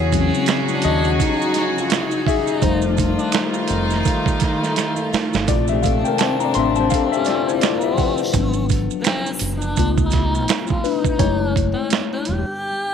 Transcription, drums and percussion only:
0.12 kick, closed hi-hat, maracas
0.35 maracas
0.46 finger snap, snare, closed hi-hat, maracas
0.68 maracas
0.82 closed hi-hat, maracas
1.04 maracas
1.20 kick, closed hi-hat, maracas
1.42 maracas
1.54 snare, closed hi-hat, maracas
1.78 maracas
1.90 finger snap, snare, closed hi-hat, maracas
2.11 maracas
2.27 kick, open hi-hat, maracas
2.47 maracas
2.62 kick, closed hi-hat, maracas
2.82 maracas
2.97 kick, closed hi-hat, maracas
3.19 maracas
3.32 finger snap, snare, closed hi-hat, maracas
3.54 maracas
3.68 closed hi-hat, maracas
3.90 snare, maracas
4.05 kick, closed hi-hat, maracas
4.26 kick, maracas
4.40 kick, snare, closed hi-hat, maracas
4.63 snare, maracas
4.76 finger snap, snare, closed hi-hat, maracas
4.96 maracas
5.13 snare, open hi-hat, maracas
5.33 snare, maracas
5.48 kick, closed hi-hat, maracas
5.68 maracas
5.83 kick, closed hi-hat, maracas
6.05 maracas
6.18 finger snap, snare, closed hi-hat, maracas
6.40 maracas
6.54 closed hi-hat, maracas
6.75 maracas
6.90 kick, closed hi-hat, maracas
7.13 maracas
7.25 snare, closed hi-hat, maracas
7.49 maracas
7.61 finger snap, snare, closed hi-hat, maracas
7.81 maracas
7.98 kick, open hi-hat, maracas
8.18 maracas
8.33 kick, closed hi-hat, maracas
8.53 maracas
8.69 kick, closed hi-hat, maracas
8.91 maracas
9.04 finger snap, snare, closed hi-hat, maracas
9.26 maracas
9.39 closed hi-hat, maracas
9.62 maracas
9.76 kick, closed hi-hat, maracas
9.98 kick, maracas
10.10 kick, snare, closed hi-hat, maracas
10.35 maracas
10.48 finger snap, snare, closed hi-hat, maracas
10.67 kick, maracas
10.84 open hi-hat, maracas
11.04 kick, maracas
11.19 kick, closed hi-hat
11.56 kick, closed hi-hat
11.90 snare, closed hi-hat
12.25 closed hi-hat

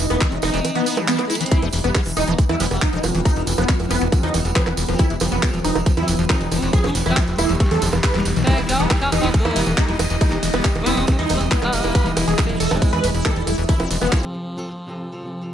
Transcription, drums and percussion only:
0.10 closed hi-hat, high bongo
0.20 kick, clap, closed hi-hat, tambourine
0.32 closed hi-hat, tambourine
0.42 open hi-hat, tambourine, high bongo
0.54 closed hi-hat, tambourine
0.65 closed hi-hat, tambourine, high bongo
0.75 closed hi-hat, tambourine
0.86 open hi-hat, tambourine
0.97 closed hi-hat, tambourine, high bongo
1.08 clap, closed hi-hat, tambourine
1.19 clap, closed hi-hat, tambourine, high bongo
1.30 closed hi-hat, tambourine
1.35 closed hi-hat
1.40 closed hi-hat, tambourine
1.46 closed hi-hat
1.51 kick, closed hi-hat, tambourine
1.62 closed hi-hat, tambourine, high bongo
1.73 open hi-hat, tambourine
1.84 closed hi-hat, tambourine
1.95 kick, clap, closed hi-hat, tambourine, high bongo
2.06 closed hi-hat, tambourine
2.17 open hi-hat, tambourine, high bongo
2.27 closed hi-hat, tambourine
2.38 kick, closed hi-hat, tambourine
2.49 closed hi-hat, tambourine, high bongo
2.60 open hi-hat, tambourine
2.71 closed hi-hat, tambourine, high bongo
2.82 kick, clap, closed hi-hat, tambourine
2.93 closed hi-hat, tambourine
3.03 open hi-hat, tambourine, high bongo
3.15 closed hi-hat, tambourine
3.25 kick, closed hi-hat, tambourine, high bongo
3.36 closed hi-hat, tambourine
3.47 open hi-hat, tambourine
3.58 closed hi-hat, tambourine, high bongo
3.68 kick, clap, closed hi-hat, tambourine
3.79 closed hi-hat, tambourine, high bongo
3.91 open hi-hat, tambourine
4.01 closed hi-hat, tambourine
4.12 kick, closed hi-hat, tambourine, high bongo
4.23 closed hi-hat, tambourine
4.34 open hi-hat, tambourine, high bongo
4.45 closed hi-hat, tambourine
4.55 kick, clap, closed hi-hat, tambourine
4.67 clap, closed hi-hat, tambourine, high bongo
4.77 open hi-hat, tambourine
4.88 closed hi-hat, tambourine, high bongo
4.99 kick, closed hi-hat, tambourine
5.10 closed hi-hat, tambourine
5.20 open hi-hat, tambourine, high bongo
5.32 closed hi-hat, tambourine
5.43 kick, clap, closed hi-hat, tambourine, high bongo
5.54 closed hi-hat, tambourine
5.64 open hi-hat, tambourine
5.75 closed hi-hat, tambourine, high bongo
5.86 kick, closed hi-hat, tambourine
5.97 closed hi-hat, tambourine, high bongo
6.08 open hi-hat, tambourine
6.19 closed hi-hat, tambourine
6.30 kick, clap, closed hi-hat, tambourine, high bongo
6.40 closed hi-hat, tambourine
6.51 open hi-hat, tambourine, high bongo
6.62 closed hi-hat, tambourine
6.73 kick, closed hi-hat, tambourine
6.84 closed hi-hat, tambourine, high bongo
6.95 open hi-hat, tambourine
7.06 closed hi-hat, tambourine, high bongo
7.17 kick, clap, closed hi-hat, tambourine
7.28 closed hi-hat, tambourine
7.38 open hi-hat, tambourine, high bongo
7.49 closed hi-hat, tambourine
7.60 kick, closed hi-hat, tambourine, high bongo
7.71 closed hi-hat, tambourine
7.82 open hi-hat, tambourine
7.93 closed hi-hat, tambourine, high bongo
8.04 kick, clap, closed hi-hat, tambourine
8.14 clap, closed hi-hat, tambourine, high bongo
8.25 open hi-hat, tambourine
8.36 closed hi-hat, tambourine
8.47 kick, closed hi-hat, ride, tambourine
8.57 closed hi-hat, tambourine, high bongo
8.69 open hi-hat, ride, tambourine
8.80 closed hi-hat
8.90 kick, clap, closed hi-hat, ride, tambourine, high bongo
9.01 closed hi-hat, tambourine
9.12 open hi-hat, ride, tambourine, high bongo
9.23 closed hi-hat, tambourine
9.34 kick, closed hi-hat, ride, tambourine
9.45 closed hi-hat, tambourine, high bongo
9.56 open hi-hat, ride, tambourine
9.66 closed hi-hat, tambourine, high bongo
9.78 kick, clap, closed hi-hat, ride
9.88 closed hi-hat, tambourine
9.99 open hi-hat, ride, tambourine, high bongo
10.10 closed hi-hat, tambourine
10.21 kick, closed hi-hat, ride, tambourine, high bongo
10.32 closed hi-hat, tambourine
10.43 open hi-hat, ride, tambourine
10.53 closed hi-hat, tambourine, high bongo
10.64 kick, clap, closed hi-hat, ride, tambourine
10.75 closed hi-hat, tambourine, high bongo
10.86 open hi-hat, ride, tambourine
10.97 closed hi-hat, tambourine
11.07 kick, closed hi-hat, ride, tambourine, high bongo
11.19 closed hi-hat, tambourine
11.29 open hi-hat, ride, tambourine, high bongo
11.41 closed hi-hat, tambourine
11.51 kick, clap, closed hi-hat, ride, tambourine
11.62 clap, closed hi-hat, tambourine, high bongo
11.72 open hi-hat, ride, tambourine
11.84 closed hi-hat, tambourine, high bongo
11.95 kick, closed hi-hat, ride, tambourine
12.06 closed hi-hat, tambourine
12.17 open hi-hat, ride, tambourine, high bongo
12.28 closed hi-hat, tambourine
12.38 kick, clap, closed hi-hat, ride, tambourine, high bongo
12.49 closed hi-hat, tambourine
12.60 open hi-hat, ride, tambourine
12.71 closed hi-hat, tambourine, high bongo
12.82 kick, closed hi-hat, ride, tambourine
12.93 closed hi-hat, tambourine, high bongo
13.04 open hi-hat, ride, tambourine
13.15 closed hi-hat, tambourine
13.25 kick, clap, closed hi-hat, ride, tambourine, high bongo
13.35 closed hi-hat, tambourine
13.47 open hi-hat, ride, tambourine, high bongo
13.58 closed hi-hat, tambourine
13.69 kick, closed hi-hat, ride, tambourine
13.80 closed hi-hat, tambourine, high bongo
13.91 open hi-hat, ride, tambourine
14.01 closed hi-hat, tambourine, high bongo
14.12 kick, clap, closed hi-hat, ride, tambourine

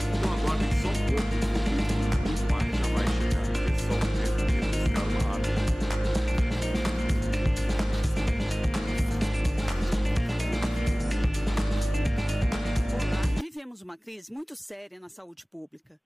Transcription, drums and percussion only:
0.00 open hi-hat, ride, shaker
0.13 snare, shaker
0.24 snare, clap, ride, shaker
0.37 snare, shaker
0.47 snare, open hi-hat, ride, shaker
0.60 snare, ride, shaker
0.71 kick, ride, shaker
0.84 snare, shaker
0.95 open hi-hat, ride, shaker
1.08 kick, shaker
1.18 snare, clap, ride, shaker
1.31 snare, shaker
1.42 snare, open hi-hat, ride, shaker
1.55 snare, ride, shaker
1.66 snare, ride, shaker
1.78 snare, ride, shaker
1.89 snare, open hi-hat, ride, shaker
2.02 shaker
2.13 kick, clap, ride, shaker
2.25 snare, ride, shaker
2.37 open hi-hat, shaker
2.49 kick, ride, shaker
2.60 kick, ride, shaker
2.73 snare, shaker
2.84 open hi-hat, ride, shaker
2.97 snare, shaker
3.07 snare, clap, ride, shaker
3.20 shaker
3.31 kick, open hi-hat, ride, shaker
3.44 shaker
3.55 ride, shaker
3.68 kick, shaker
3.78 open hi-hat, ride, shaker
3.91 snare, shaker
4.02 snare, clap, ride, shaker
4.14 snare, shaker
4.26 open hi-hat, shaker
4.38 shaker
4.49 kick, ride, shaker
4.62 snare, shaker
4.73 open hi-hat, ride, shaker
4.86 kick, shaker
4.96 snare, clap, ride, shaker
5.09 snare, shaker
5.20 kick, open hi-hat, ride, shaker
5.33 shaker
5.44 ride, shaker
5.57 snare, shaker
5.68 kick, open hi-hat, ride, shaker
5.81 snare, shaker
5.91 clap, ride, shaker
6.04 snare, shaker
6.15 snare, open hi-hat, ride, shaker
6.28 ride, shaker
6.38 kick, ride, shaker
6.51 snare, shaker
6.62 open hi-hat, ride, shaker
6.74 snare, shaker
6.85 snare, clap, ride, shaker
6.99 shaker
7.09 kick, open hi-hat, ride, shaker
7.22 shaker
7.33 ride, shaker
7.46 kick, shaker
7.57 open hi-hat, ride, shaker
7.69 snare, shaker
7.80 snare, clap, ride, shaker
7.93 snare, shaker
8.04 kick, open hi-hat, ride, shaker
8.16 snare, shaker
8.28 kick, ride, shaker
8.40 snare, shaker
8.51 open hi-hat, ride, shaker
8.64 kick, shaker
8.74 snare, clap, ride, shaker
8.87 snare, shaker
8.98 kick, open hi-hat, ride, shaker
9.11 shaker
9.21 snare, ride, shaker
9.34 shaker
9.45 kick, open hi-hat, ride, shaker
9.58 snare, shaker
9.69 clap, ride, shaker
9.82 snare, shaker
9.92 snare, open hi-hat, ride, shaker
10.05 ride, shaker
10.16 kick, ride, shaker
10.29 snare, shaker
10.40 open hi-hat, ride, shaker
10.52 snare, shaker
10.63 snare, clap, ride, shaker
10.76 shaker
10.87 kick, open hi-hat, ride, shaker
11.00 shaker
11.11 ride, shaker
11.23 kick, shaker
11.34 open hi-hat, ride, shaker
11.47 snare, shaker
11.58 snare, clap, ride, shaker
11.71 snare, shaker
11.82 open hi-hat, shaker
11.94 shaker
12.05 kick, ride, shaker
12.18 snare, shaker
12.29 open hi-hat, ride, shaker
12.42 kick, shaker
12.52 snare, clap, ride, shaker
12.65 snare, shaker
12.76 kick, open hi-hat, ride, shaker
12.89 shaker
13.00 ride, shaker
13.12 snare, shaker
13.23 kick, open hi-hat, ride, shaker
13.36 snare, shaker

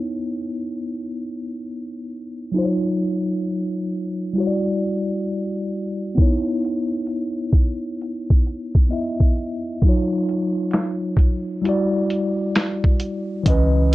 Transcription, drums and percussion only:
6.18 kick, closed hi-hat
6.65 closed hi-hat
7.07 closed hi-hat
7.53 kick, closed hi-hat
8.01 closed hi-hat
8.30 kick
8.46 closed hi-hat
8.75 kick
8.91 closed hi-hat
9.20 kick
9.36 closed hi-hat
9.82 kick, closed hi-hat
10.29 closed hi-hat
10.71 finger snap, snare, closed hi-hat
11.17 kick, closed hi-hat
11.65 closed hi-hat
12.10 closed hi-hat
12.55 finger snap, snare, closed hi-hat
12.84 kick
13.00 closed hi-hat
13.46 kick, closed hi-hat

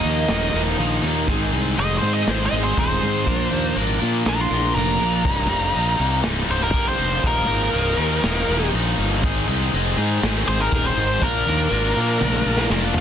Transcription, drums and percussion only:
0.04 open hi-hat
0.28 snare, open hi-hat
0.54 snare, open hi-hat
0.79 open hi-hat
1.03 open hi-hat
1.28 kick, open hi-hat
1.53 open hi-hat
1.78 open hi-hat
2.03 open hi-hat
2.27 snare, open hi-hat
2.53 open hi-hat
2.77 kick, open hi-hat
3.02 open hi-hat
3.27 kick, open hi-hat
3.52 open hi-hat
3.76 open hi-hat
4.02 open hi-hat
4.26 snare, open hi-hat
4.51 snare, open hi-hat
4.75 open hi-hat
5.01 open hi-hat
5.25 kick, open hi-hat
5.50 open hi-hat
5.75 open hi-hat
5.99 open hi-hat
6.24 snare, open hi-hat
6.49 open hi-hat
6.74 kick, open hi-hat
6.98 open hi-hat
7.24 kick, open hi-hat
7.49 open hi-hat
7.74 open hi-hat
7.98 open hi-hat
8.24 snare, open hi-hat
8.48 snare, open hi-hat
8.74 open hi-hat
8.99 open hi-hat
9.23 kick, open hi-hat
9.49 open hi-hat
9.74 open hi-hat
9.98 open hi-hat
10.23 snare, open hi-hat
10.48 open hi-hat
10.72 kick, open hi-hat
10.97 open hi-hat
11.22 kick, open hi-hat
11.47 open hi-hat
11.72 open hi-hat
11.96 open hi-hat
12.21 high tom
12.33 high tom
12.57 snare
12.70 snare
12.94 floor tom

